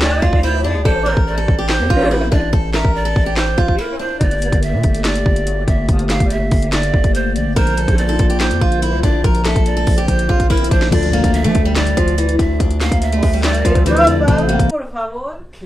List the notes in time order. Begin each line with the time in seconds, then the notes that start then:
Already playing: D2 G4, downlifter
0.01 D5, snare, clap
0.22 D2 F4, kick
0.33 kick
0.43 E4 C5
0.64 F2 D4 D5
0.75 D2
0.85 A1 A4 C5, kick
1.06 A#4
1.17 A1, kick
1.27 D5
1.38 A4
1.48 A1, kick
1.58 G4
1.69 C5, snare, clap
1.80 E2
1.90 A1 F4, kick
2.11 E4
2.22 A#1
2.32 A1 D4 D5, kick
2.53 A1 A4, kick
2.74 A#4 E5, snare, clap
2.85 A1, kick
2.95 D5
3.05 A4
3.16 A1, kick
3.26 G4
3.37 C5, snare, clap
3.58 A1 F4, kick
3.68 kick
3.78 E4 A#4
3.99 D4 C5
4.21 G1 D3 A3 A#3 G4 D5, kick, closed hi-hat
4.31 closed hi-hat
4.42 closed hi-hat
4.52 G1, kick, closed hi-hat
4.63 E5, closed hi-hat
4.73 A#2
4.83 G1, kick, closed hi-hat
4.94 closed hi-hat
5.05 D5, snare, clap, closed hi-hat
5.15 closed hi-hat
5.26 G1, kick
5.36 closed hi-hat
5.47 closed hi-hat
5.68 G1 E5, kick, closed hi-hat
5.89 G1, kick, closed hi-hat
5.99 closed hi-hat
6.09 F5, snare, clap, closed hi-hat
6.20 G1, kick, closed hi-hat
6.30 E5, closed hi-hat
6.51 G1, kick, open hi-hat
6.62 closed hi-hat
6.73 D5, snare, clap, closed hi-hat
6.83 closed hi-hat
6.94 G1, kick
7.04 kick, closed hi-hat
7.15 C5, closed hi-hat
7.35 A#1 D5, closed hi-hat
7.46 G1
7.56 A#1 F3 F4 A#4 C5, kick, closed hi-hat
7.67 closed hi-hat
7.77 A4, closed hi-hat
7.88 A#1, kick, closed hi-hat
7.98 D5, closed hi-hat
8.09 A4
8.19 A#1, kick, closed hi-hat
8.30 G4, closed hi-hat
8.40 C5, snare, clap, closed hi-hat
8.51 F2, closed hi-hat
8.61 A#1 F4, kick
8.72 closed hi-hat
8.82 E4, closed hi-hat
8.93 C2
9.03 A#1 D4 D5, kick, closed hi-hat
9.24 A#1 A#4, kick, closed hi-hat, swell
9.35 closed hi-hat
9.45 A4 E5, snare, clap, closed hi-hat
9.56 A#1, kick, closed hi-hat
9.66 D5, closed hi-hat
9.77 A4
9.87 A#1, kick, open hi-hat
9.98 G4, closed hi-hat
10.08 A#1 C5, kick, closed hi-hat
10.19 closed hi-hat
10.29 A#1 F4, kick
10.40 kick, closed hi-hat
10.50 E4 A#4, kick, closed hi-hat
10.57 closed hi-hat
10.64 closed hi-hat
10.71 A#1 D4 C5, kick, closed hi-hat
10.82 snare
10.90 D2 D3 F3 D4 F4 A4 D5, kick, closed hi-hat, crash, impact
11.03 closed hi-hat
11.13 A#3, closed hi-hat
11.24 D2, kick, closed hi-hat
11.34 E5, closed hi-hat
11.44 F3 A3, closed hi-hat
11.55 D2, kick, closed hi-hat
11.65 G3
11.76 D5, snare, clap, closed hi-hat
11.87 closed hi-hat
11.97 D2 F3, kick, closed hi-hat
12.08 closed hi-hat
12.18 E3, closed hi-hat
12.29 closed hi-hat
12.39 D2 D3 E5, kick, closed hi-hat
12.60 D2 D4, kick, closed hi-hat
12.71 closed hi-hat
12.81 A#3 F5, snare, clap, closed hi-hat
12.92 D2, kick, closed hi-hat
13.02 E5, closed hi-hat
13.12 A3, closed hi-hat
13.23 D2, kick, open hi-hat
13.34 G3
13.44 D5, snare, clap, closed hi-hat
13.54 closed hi-hat
13.65 D2 F3, kick, closed hi-hat
13.75 kick, closed hi-hat
13.85 D3 E3 F3 A3 G4 C5, closed hi-hat
13.97 closed hi-hat
14.07 F2 D3 D5, closed hi-hat
14.17 D2
14.27 A1 C3 E3 A3 E4 A4 C5, kick, closed hi-hat
14.38 closed hi-hat
14.49 A#3, closed hi-hat
14.59 A1, kick, closed hi-hat